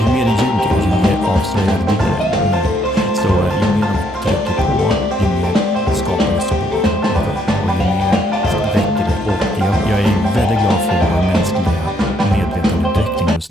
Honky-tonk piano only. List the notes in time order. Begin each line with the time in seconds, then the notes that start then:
0.06 C5 E5 G5
0.27 C5 E5 G5
0.39 C5 E5 G5
0.59 C5 E5 G5
0.71 C5 E5 G5
0.90 C5 E5 G5
1.02 C5 E5 G5
1.23 C5 E5 A#5
1.35 C5 E5 G5
1.55 C5 E5 A5
1.67 C5 E5 G5
1.87 C5 E5 G5
1.99 C5 F5 A5
2.20 C5 F5 A5
2.32 C5 F5 G5
2.52 C5 F5 A5
2.65 C5 C6
2.85 C5 F5 C6
2.97 C5 F5 A5
3.17 C5 F5 A5
3.29 C5 F5 C6
3.50 C5 F5 A5
3.62 C5 F5 A5
3.82 C5 F5 A5
3.94 C5 F5 A5
4.14 C5 F5 C6
4.27 C5 F5 A5
4.46 C5 F5 A5
4.57 C5 E5 G5
4.78 C5 E5 G5
4.90 C5 E5 G5
5.11 C5 E5 G5
5.22 C5 E5 G5
5.43 C5 E5 G5
5.55 C5 E5 G5
5.74 C5 E5 G5
5.86 C5 E5 G5
6.06 C5 E5 A5
6.18 C5 E5 G5
6.37 C5 E5 G5
6.51 C5 E5 G5
6.71 C5 E5 A#5
6.83 C5 E5 G5
7.02 C5 E5 A5
7.14 B4 D5 G5
7.35 B4 D5 G5
7.47 B4 D5 A5
7.68 B4 D5 G5
7.80 B4 D5 G5
8.00 B4 D5 G5
8.12 B4 D5 G5
8.31 B4 D5 A5
8.43 C5 F5 A5
8.64 C5 F5 G5
8.76 C5 F5 A5
8.95 C5 F5 A5
9.07 C5 F5 A5
9.28 C5 F5 A5
9.39 C5 F5 A5
9.60 C5 F5 G5
9.72 C5 E5 G5
9.92 C5 E5 G5
10.04 C5 E5 A5
10.24 C5 E5 G5
10.35 C5 F5 A5
10.56 C5 F5 A5
10.68 C5 F5 A5
10.88 C5 F5 A5
11.00 C5 E5 G5
11.21 C5 E5 G5
11.34 C5 E5 A5
11.54 C5 E5 G5
11.65 B4 D5 G5
11.85 B4 D5 G5
11.99 B4 D5 F5
12.19 B4 D5 G5
12.31 C5 E5 G5
12.52 C5 E5 G5
12.63 C5 E5 G5
12.83 C5 E5 G5
12.95 C5 E5 G5
13.15 C5 E5 G5
13.27 C5 E5 A5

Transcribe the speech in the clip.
Ju mer den ljuger, ju mer avslöjad blir den. Mm. Så eh, ju mer de trycker på, ju mer skapar det spår. Och ju mer väcker det. Och jag, jag är väldigt glad för vår mänskliga medvetandeutveckling just